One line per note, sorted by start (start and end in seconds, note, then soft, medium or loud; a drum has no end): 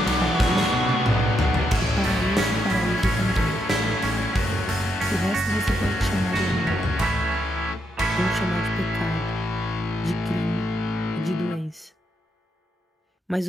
0.00 0.34 D5 medium
0.04 0.29 B1 medium
0.04 0.36 B2 medium
0.04 0.24 F#3 medium
0.04 0.22 B3 medium
0.04 0.19 D4 medium
0.04 ride medium
0.20 0.38 B3 medium
0.20 0.39 D4 medium
0.25 0.37 F#3 medium
0.34 0.88 B2 medium
0.34 1.03 C#5 medium
0.38 0.62 E2 medium
0.38 0.56 F#3 medium
0.38 0.55 B3 medium
0.38 0.53 D4 medium
0.38 kick loud
0.38 snare medium
0.54 0.89 F#3 medium
0.54 0.87 B3 medium
0.54 0.86 D4 medium
0.54 snare medium
0.72 1.04 B2 medium
0.72 0.95 B2 medium
0.72 0.90 F#3 medium
0.72 0.89 B3 medium
0.72 0.87 D4 medium
0.87 1.03 F#3 medium
0.87 1.05 B3 medium
0.87 1.05 D4 medium
0.87 high tom medium
1.03 1.28 B1 medium
1.03 1.36 B2 loud
1.03 1.38 F#3 medium
1.03 1.39 B3 loud
1.03 1.40 D4 loud
1.03 mid tom medium
1.37 1.62 B1 medium
1.37 1.69 B2 medium
1.37 1.56 F#3 medium
1.37 1.55 B3 medium
1.37 floor tom loud
1.41 1.53 D4 medium
1.54 1.71 F#3 medium
1.54 1.70 B3 medium
1.54 1.69 D4 medium
1.54 floor tom medium
1.70 1.94 A1 medium
1.70 2.35 A2 medium
1.70 2.03 E3 medium
1.70 2.05 A3 medium
1.70 2.06 C#4 medium
1.70 2.06 E4 medium
1.70 kick loud
1.70 crash medium
2.04 2.27 A1 medium
2.04 2.36 E3 medium
2.04 2.24 A3 medium
2.04 2.22 C#4 medium
2.04 2.19 E4 medium
2.04 open hi-hat soft
2.20 2.38 A3 medium
2.20 2.39 C#4 medium
2.20 2.38 E4 medium
2.36 2.60 A1 medium
2.36 2.86 A2 medium
2.36 2.69 E3 medium
2.36 2.55 A3 medium
2.36 2.54 C#4 medium
2.36 2.51 E4 loud
2.36 snare loud
2.36 open hi-hat medium
2.52 2.70 A3 medium
2.52 2.70 C#4 medium
2.52 2.69 E4 medium
2.70 2.93 A1 medium
2.70 3.68 E4 medium
2.70 muted distorted electric guitar stroke soft
2.70 open hi-hat soft
2.85 3.20 C#4 medium
2.85 3.17 E4 medium
2.89 3.22 A3 medium
3.03 3.48 A1 medium
3.03 4.03 C#4 medium
3.03 kick loud
3.03 open hi-hat medium
3.19 3.36 A3 medium
3.19 3.37 C#4 medium
3.19 3.37 E4 medium
3.35 3.69 E3 medium
3.35 3.70 A3 medium
3.35 3.71 C#4 medium
3.35 3.71 E4 medium
3.35 kick medium
3.35 open hi-hat soft
3.69 3.92 A1 medium
3.69 4.19 A2 medium
3.69 4.19 E3 medium
3.69 3.88 A3 medium
3.69 3.86 C#4 medium
3.69 3.84 E4 medium
3.69 snare medium
3.69 open hi-hat medium
3.85 4.20 A3 medium
3.85 4.18 C#4 medium
3.85 4.16 E4 medium
4.02 4.25 A1 medium
4.02 5.00 C#4 medium
4.02 open hi-hat soft
4.17 4.34 A3 medium
4.17 4.35 C#4 medium
4.17 4.32 E4 medium
4.33 4.58 F#1 medium
4.33 6.01 F#2 medium
4.33 4.65 F#3 medium
4.33 4.67 A3 medium
4.33 4.68 C#4 medium
4.33 4.69 F#4 medium
4.33 kick loud
4.33 open hi-hat medium
4.66 4.91 F#1 medium
4.66 4.98 F#3 medium
4.66 4.86 A3 medium
4.66 4.84 C#4 medium
4.66 4.82 F#4 medium
4.66 open hi-hat soft
4.84 5.00 A3 medium
4.84 5.01 C#4 medium
4.84 5.02 F#4 medium
5.00 5.24 F#1 medium
5.00 5.32 F#3 medium
5.00 5.19 A3 medium
5.00 5.17 C#4 medium
5.00 5.16 F#4 medium
5.00 open hi-hat medium
5.17 5.32 A3 medium
5.17 5.33 C#4 medium
5.17 5.32 F#4 medium
5.33 5.58 F#1 medium
5.33 6.32 F#4 medium
5.33 muted distorted electric guitar stroke soft
5.33 open hi-hat soft
5.50 5.85 A3 medium
5.50 5.84 C#4 medium
5.50 5.81 F#4 medium
5.67 5.90 F#1 medium
5.67 6.66 C#4 medium
5.67 kick loud
5.67 open hi-hat medium
5.83 5.99 A3 medium
5.83 6.00 C#4 medium
5.83 6.02 F#4 medium
5.99 6.23 F#1 medium
5.99 6.32 F#3 medium
5.99 6.33 A3 medium
5.99 6.35 C#4 medium
5.99 6.35 F#4 medium
5.99 kick medium
5.99 open hi-hat soft
6.33 6.56 F#1 medium
6.33 6.83 F#3 medium
6.33 6.52 A3 medium
6.33 6.51 C#4 medium
6.33 6.49 F#4 medium
6.33 snare soft
6.50 6.85 A3 medium
6.50 6.83 C#4 medium
6.50 6.81 F#4 medium
6.50 high tom medium
6.66 6.89 F#1 medium
6.66 7.00 C#4 medium
6.66 mid tom medium
6.82 6.99 A3 soft
6.82 6.98 C#4 medium
6.82 6.97 F#4 medium
6.82 floor tom medium
6.99 7.18 A1 medium
6.99 7.71 A2 medium
6.99 7.71 E3 medium
6.99 7.71 A3 medium
6.99 7.71 C#4 medium
6.99 7.71 E4 loud
6.99 kick medium
6.99 ride medium
7.99 11.11 A1 medium
7.99 11.49 A2 medium
7.99 11.51 E3 medium
7.99 11.53 A3 medium
7.99 11.50 C#4 loud
7.99 11.52 E4 medium
7.99 kick medium
7.99 ride medium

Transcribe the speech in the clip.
do paraíso, é paraíso, paraíso também. O resto você pode chamar de amor, vão chamar de pecado, de crime e de doença. Mas